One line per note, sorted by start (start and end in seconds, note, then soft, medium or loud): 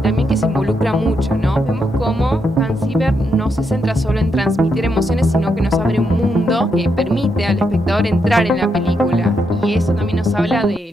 0.05 0.16 A2 medium
0.17 0.28 C#2 medium
0.30 0.34 A2 medium
0.43 0.47 E3 medium
0.55 0.63 C#3 medium
0.68 0.75 A2 medium
0.81 0.91 A2 medium
0.93 1.00 E3 medium
1.06 1.17 C#2 medium
1.18 1.26 C#2 medium
1.31 1.35 A2 medium
1.44 1.54 C#2 medium
1.56 1.63 C#3 medium
1.69 1.80 A2 medium
1.81 1.92 A2 medium
1.94 1.98 C#2 medium
2.06 2.17 A2 medium
2.19 2.30 C#2 medium
2.32 2.36 A2 medium
2.44 2.49 E3 medium
2.57 2.64 C#3 medium
2.69 2.77 A2 medium
2.82 2.93 A2 medium
2.95 3.02 E3 medium
3.08 3.18 C#2 medium
3.20 3.27 C#2 medium
3.33 3.37 A2 medium
3.46 3.56 C#2 medium
3.58 3.65 C#3 medium
3.71 3.81 A2 medium
3.83 3.94 A2 medium
3.96 4.00 C#2 medium
4.08 4.19 C2 medium
4.21 4.32 E2 medium
4.34 4.38 C3 medium
4.46 4.51 G3 medium
4.59 4.66 E3 medium
4.71 4.79 C3 medium
4.84 4.95 C2 medium
4.97 5.04 G3 medium
5.09 5.20 E2 medium
5.22 5.29 E2 medium
5.35 5.39 E3 medium
5.47 5.51 G3 medium
5.60 5.67 C2 medium
5.72 5.79 E3 loud
5.85 5.89 A#2 loud
5.98 6.02 A#2 medium
6.10 6.21 F2 medium
6.23 6.33 G#2 medium
6.35 6.40 F3 medium
6.48 6.52 C4 medium
6.60 6.68 G#3 medium
6.73 6.80 F3 medium
6.86 6.96 F2 medium
6.98 7.05 C4 medium
7.11 7.22 A#2 medium
7.23 7.31 G#2 medium
7.36 7.40 F2 medium
7.49 7.59 G#2 medium
7.61 7.68 G#3 medium
7.74 7.85 F2 medium
7.86 7.97 F2 medium
7.99 8.03 G#2 medium
8.12 8.22 F2 medium
8.24 8.35 G#2 medium
8.37 8.41 F3 medium
8.50 8.54 C4 medium
8.62 8.69 G#3 medium
8.75 8.82 F3 medium
8.87 8.98 F2 medium
9.00 9.07 C4 medium
9.13 9.23 A#2 medium
9.25 9.32 G#2 medium
9.38 9.42 F2 medium
9.50 9.61 G#2 medium
9.63 9.70 G#3 medium
9.75 9.86 F2 medium
9.88 9.99 F2 medium
10.01 10.05 G#2 medium
10.13 10.24 F2 medium
10.26 10.37 G#2 medium
10.38 10.43 F3 medium
10.51 10.55 C4 medium
10.64 10.71 G#3 medium